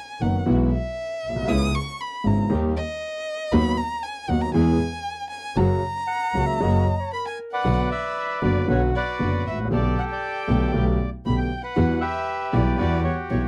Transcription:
Already playing: G#5
0.21 F#1 F#2 D#3 A#3 B3 D#4 F#4 A#4 F#5
0.46 B1 B2 E3 G#3 B3 E4 F#4
0.72 E5
1.24 B1
1.29 A#1
1.36 B1
1.42 C2
1.47 C#2 C#3 G#3 B3 C#4 E4 D#6
1.75 C#6
2.00 B5
2.24 G#1 G#2 C#3 G#3 B3 C#4 E4 A#5
2.50 D#2 D#3 G3 A#3 D#4 G4
2.76 D#5
3.52 D#2 D#3 F#3 B3 D#4 F#4 B5
3.77 A#5
4.03 G#5
4.28 D#2 D#3 F#3 B3 D#4 F#4 F#5
4.41 A#5
4.54 E2 E3 G#3 B3 E4 G#4 G#5
5.30 G#5
5.56 F#1 F#2 C#3 F#3 A#3 C#4 F#4 A#5
6.07 F#5
6.34 C#2 C#3 F#3 A#3 C#4 F#4
6.47 E5
6.60 F#1 F#2 C#3 F#3 A#3 C#4 F#4 D#5
7.00 C#5
7.13 A#4 B5
7.26 G#5
7.52 B4 D5 F#5
7.64 B1 B2 D3 F#3 B3 D4 F#4
7.91 B4 E5
8.41 F#1 F#2 D3 F#3 B3 D4 F#4 D5
8.67 B1 B2 D3 F#3 B3 D4 F#4 C#5
8.95 F#4 B4 D5
9.19 F#1 F#2 D3 F#3 B3 D4 F#4
9.46 A1 E5
9.51 G#1
9.59 A1
9.64 A#1
9.71 B1 B2 D3 A3 B3 G4 A4 D5
9.98 F#5
10.11 D5 G5
10.48 B1 B2 D3 A3 B3 G4
10.73 B1 B2 D3 A3 B3 G4
11.25 B1 B2 D3 A3 B3 G4 B5
11.38 G5
11.63 B4 F#5
11.76 E2 E3 G3 B3 E4 F#4
12.01 G4 B4 E5
12.53 B1 B2 E3 G3 B3 E4 F#4 D5
12.78 E2 E3 G3 B3 E4 F#4 G4 D5
13.04 C#5
13.30 B1 B2 E3 G3 B3 E4 F#4 C#5

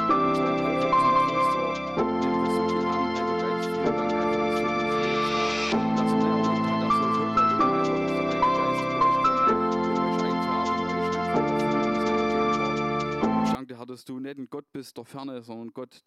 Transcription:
Already playing: E5
0.09 C2 E3 C4 D4 G4 C5 D6, cabasa
0.34 cabasa
0.46 cabasa
0.58 cabasa
0.81 cabasa
0.92 C6, cabasa
1.04 C6, cabasa
1.16 C6
1.28 cabasa
1.40 cabasa
1.52 cabasa
1.75 cabasa
1.87 cabasa
1.97 F2 F3 A3 C4 A4 F5 C6, cabasa
2.22 cabasa
2.34 cabasa
2.45 cabasa
2.69 cabasa
2.80 cabasa
2.92 cabasa
3.16 cabasa
3.27 cabasa
3.39 cabasa
3.62 cabasa
3.74 cabasa
3.84 D2 F3 A3 D4 A4 D6, cabasa
3.98 cabasa
4.09 cabasa
4.21 cabasa
4.33 cabasa
4.56 cabasa
4.68 cabasa
4.79 reverse cymbal, cabasa
4.91 cabasa
5.03 cabasa
5.15 cabasa
5.26 cabasa
5.38 cabasa
5.50 cabasa
5.62 cabasa
5.72 A1 A2 E3 A3 C4 A4 E5 C6, cabasa
5.97 cabasa
6.09 cabasa
6.20 cabasa
6.44 cabasa
6.55 cabasa
6.67 cabasa
6.90 D6, cabasa
7.02 cabasa
7.14 cabasa
7.37 E6, cabasa
7.49 cabasa
7.59 C2 E3 C4 D4 G4 C5 D6, cabasa
7.84 cabasa
7.96 cabasa
8.08 cabasa
8.31 cabasa
8.42 C6, cabasa
8.55 cabasa
8.78 cabasa
8.90 cabasa
9.01 C6, cabasa
9.24 E6, cabasa
9.37 cabasa
9.47 F2 F3 A3 C4 A4 F5 C6, cabasa
9.72 cabasa
9.84 cabasa
9.95 cabasa
10.19 cabasa
10.30 cabasa
10.42 cabasa
10.65 cabasa
10.77 cabasa
10.89 cabasa
11.12 cabasa
11.24 cabasa
11.34 D2 F3 A3 D4 A4 D6, cabasa
11.48 cabasa
11.59 cabasa
11.71 cabasa
11.83 cabasa
11.95 cabasa
12.06 cabasa
12.18 cabasa
12.30 cabasa
12.53 cabasa
12.65 cabasa
12.77 cabasa
13.00 cabasa
13.12 cabasa
13.22 A1 A2 E3 A3 C4 A4 E5 C6, cabasa
13.47 cabasa

